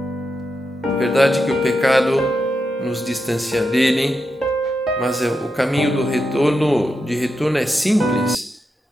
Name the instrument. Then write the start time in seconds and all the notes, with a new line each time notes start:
grand piano
Already playing: G2 D3 B3 B4
0.84 G3 A#3 D4 A#4
1.51 A#4
2.18 C5
3.52 A#4
4.41 C5
4.87 D#5
5.77 C3 G3 D#4
8.00 B2 B3 D4 B4